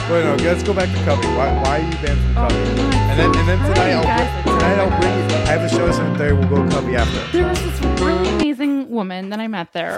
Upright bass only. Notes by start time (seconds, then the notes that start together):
Already playing: A2
0.38 E2
0.80 F#2
1.23 D2
1.65 C#2
2.07 B1
2.49 A1
2.92 G#1
3.33 F#1
3.75 A1
4.18 C#2
4.61 F#2
5.02 G#2
5.44 A2
5.87 A#2
6.28 F#2
6.71 D2
7.13 D#2
7.56 C2
7.98 C#2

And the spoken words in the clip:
Um, Wait, no, let's go back to Cubby. Why why are you banned from Cubby? Oh, Cubby? God, and then I'm and then tonight I'll guys. bring tonight I'll bring you. I have a show at seven thirty. We'll go Cubby after. There was this really amazing woman that I met there.